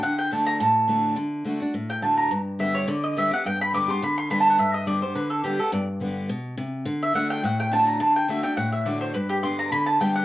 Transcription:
<<
  \new Staff \with { instrumentName = "Mandolin" } { \time 4/4 \key g \major \tempo 4 = 211 fis''8 g''8 a''8 bes''8 a''2 | r2 r8 g''8 a''8 bes''8 | r4 e''8 cis''8 d''8 ees''8 e''8 fis''8 | g''8 b''8 d'''8 c'''8 b''8 c'''8 \tuplet 3/2 { b''8 a''8 fis''8 } |
e''8 ees''8 d''8 c''8 b'8 a'8 g'8 a'8 | d''8 r2. r8 | r8 e''8 fis''8 g''8 fis''8 g''8 a''8 bes''8 | a''8 g''8 e''8 g''8 fis''8 e''8 d''8 c''8 |
b'8 g'8 c'''8 bes''8 b''8 a''8 g''8 fis''8 | }
  \new Staff \with { instrumentName = "Steel-string acoustic guitar" } { \time 4/4 \key g \major << { r4 <d a d' fis'>4 r4 <d a d' fis'>4 | r4 <d a d' fis'>8 <d' fis'>8 r4 <d a d' fis'>4 | r4 <d g b g'>4 r4 <d g b g'>8 <b g'>8 | r4 <d g b g'>8 <b g'>8 r4 <d g b g'>4 |
r4 <d g b g'>8 <b g'>8 r4 <d g b g'>8 <b g'>8 | r4 <d g b g'>4 r2 | r4 <d a d' fis'>4 r4 <d a d' fis'>4 | r4 <d a d' fis'>8 <d' fis'>8 r4 <d a d' fis'>4 |
r4 <d g b g'>4 r4 <d g b g'>4 | } \\ { d2 a,2 | d2 a,2 | g,2 d2 | g,2 d2 |
g,2 d2 | g,2 b,4 c4 | d2 a,2 | d2 a,2 |
g,2 d2 | } >> }
>>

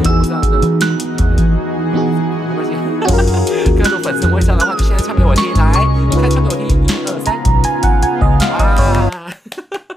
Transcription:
<<
  \new Staff \with { instrumentName = "Synth bell" } { \time 4/4 \key fis \major \tempo 4 = 79 e'''4 fis'''4 r2 | r4 fis'''4 dis'''4 cis'''8 cis'''8~ | cis'''4. r2 r8 | }
  \new Staff \with { instrumentName = "FM electric piano" } { \time 4/4 \key fis \major << { r1 | r1 | r4. ais''8 gis''16 fis''16 gis''16 dis''16 eis''16 dis''16 cis''8 | } \\ { <e b dis' fis' gis'>2~ <e b dis' fis' gis'>8 <e b dis' fis' gis'>4. | <cis' eis' fis' gis' ais'>1 | <cis cis' dis' eis' b'>1 | } >> }
  \new Staff \with { instrumentName = "Ambient pad" } { \time 4/4 \key fis \major <e dis' fis' gis'>1 | <gis cis' gis' ais'>1 | <cis b eis'>1 | }
  \new Staff \with { instrumentName = "Fingered electric bass" } { \clef bass \time 4/4 \key fis \major e,16 r8 e8 r16 e,16 e16 r2 | fis,8 r16 dis,16 r8 eis,8 r8. fis,16 r16 gis,16 bis,,8 | cis,8 r16 cis,16 r8. b,,16 r8. cis,16 r8 g,,8 | }
  \new DrumStaff \with { instrumentName = "Drums" } \drummode { \time 4/4 <hh bd>16 hh16 <hh bd>16 hh16 <hh sn>16 hh16 <hh bd>16 <hh bd>16 r4 r4 | <cymc hh bd>16 hh16 hh16 <hh bd>16 <hh sn>16 hh16 hh16 <hh bd>16 hh16 <hh bd>16 hh16 bd16 <hh sn>16 <hh bd>16 hh8 | hh16 hh16 hh16 <hh bd>16 <hh sn>16 hh16 hh16 <hh bd>16 hh16 <hh bd>16 hh16 bd16 <hh sn>16 <hh bd>16 <hho bd>8 | }
>>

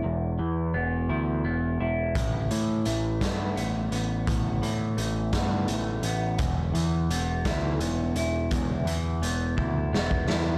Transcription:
<<
  \new Staff \with { instrumentName = "Clean electric guitar" } { \time 6/8 \key e \dorian \tempo 4. = 57 <e, b e'>8 e8 b8 e'8 b8 e'8 | a,8 e8 a8 b8 a8 b8 | a,8 e8 a8 b8 a8 b8 | e,8 e8 b8 e'8 b8 e'8 |
e,8 e8 b8 e'8 b8 e'8 | }
  \new Staff \with { instrumentName = "Picked electric bass" } { \clef bass \time 6/8 \key e \dorian e,,8 e,8 e,,8 d,8 e,,8 e,,8 | a,,8 a,8 a,,8 g,8 a,,8 a,,8 | a,,8 a,8 a,,8 g,8 a,,8 a,,8 | e,,8 e,8 e,,8 d,8 e,,8 e,,8 |
e,,8 e,8 e,,8 d,8 e,,8 e,8 | }
  \new DrumStaff \with { instrumentName = "Drums" } \drummode { \time 6/8 r4. r4. | <hh bd>8 hh8 hh8 <hh bd sn>8 hh8 hh8 | <hh bd>8 hh8 hh8 <hh bd sn>8 hh8 hh8 | <hh bd>8 hh8 hh8 <hh bd sn>8 hh8 hh8 |
<hh bd>8 hh8 hh8 bd8 sn16 bd16 sn8 | }
>>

